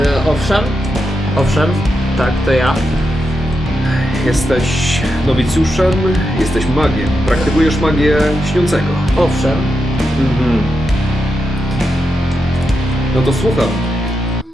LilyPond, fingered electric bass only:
\new Staff \with { instrumentName = "Fingered electric bass" } { \clef bass \time 4/4 \key c \minor \tempo 4 = 66 c,,4 g,,4 c,,4 ees,,4 | c,,4 f,,8 ees,,4 g,,8 f,,8 c,,8 | c,,4 g,,4 c,,4 ees,,4 | c,,4 f,,4 c,,4 bes,,4 | }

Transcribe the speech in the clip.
E, owszem, owszem, tak, to ja. Jesteś nowicjuszem, jesteś magiem. Praktykujesz magię śniącego. Owszem, Mhm. No to słucham.